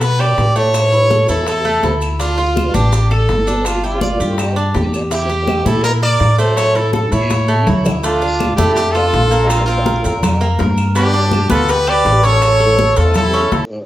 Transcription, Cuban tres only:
0.00 0.18 B3 medium
0.19 0.54 G4 medium
0.56 0.91 A3 medium
0.92 1.10 E4 medium
1.10 1.28 A4 medium
1.29 1.64 E4 medium
1.65 1.83 A3 medium
1.83 2.19 E4 medium
2.19 2.37 D4 medium
2.38 2.73 F4 medium
2.74 3.10 D4 medium
3.11 3.46 A4 medium
3.47 3.83 D4 medium
3.84 4.01 G4 medium
4.02 4.20 D5 medium
4.20 4.56 G4 medium
4.56 4.74 D4 medium
4.74 5.10 G4 medium
5.11 5.29 E4 medium
5.29 5.65 G4 medium
5.66 6.01 E4 medium
6.03 6.38 A#4 medium
6.39 6.74 A3 medium
6.75 6.93 E4 medium
6.94 7.12 A4 medium
7.12 7.48 E4 medium
7.48 7.66 A3 medium
7.67 8.02 E4 medium
8.03 8.21 A3 medium
8.22 8.57 D4 medium
8.58 8.94 A3 medium
8.95 9.30 F4 medium
9.31 9.67 A#3 medium
9.68 9.85 A#4 medium
9.86 10.03 A#4 medium
10.04 10.40 A#4 medium
10.41 10.59 A#3 medium
10.59 10.95 A#4 medium
10.95 11.13 B3 medium
11.13 11.49 D4 medium
11.50 11.86 B3 medium
11.87 12.23 G4 medium
12.23 12.59 C#4 medium
12.60 12.78 A4 medium
12.78 12.96 C#5 medium
12.97 13.32 A4 medium
13.34 13.51 C#4 medium
13.52 13.65 A4 medium

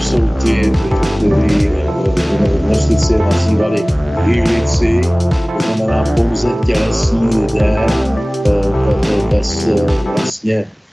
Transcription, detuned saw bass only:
0.00 0.32 A1 medium
0.35 0.73 C2 medium
0.74 0.89 A1 medium
0.92 1.30 G1 medium
1.32 1.46 D2 loud
1.49 1.58 A1 loud
1.60 1.87 D2 medium
2.17 2.60 D2 loud
2.63 3.17 D2 medium
3.20 3.58 F2 loud
3.88 4.15 D2 medium
4.17 4.44 F2 loud
4.46 4.88 D2 loud
4.91 5.29 F2 medium
5.89 6.15 D2 medium
6.17 6.44 A1 medium
6.74 7.17 A1 loud
7.20 7.74 A1 medium
7.78 8.15 C2 loud
8.46 8.72 A1 medium
8.74 9.01 C2 medium
9.03 9.46 A1 medium
9.49 9.87 E2 medium

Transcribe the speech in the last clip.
jsou ti, eh, kteří eh, gnostici je nazývali hýlici, to znamená pouze tělesní lidé, bez vlastně,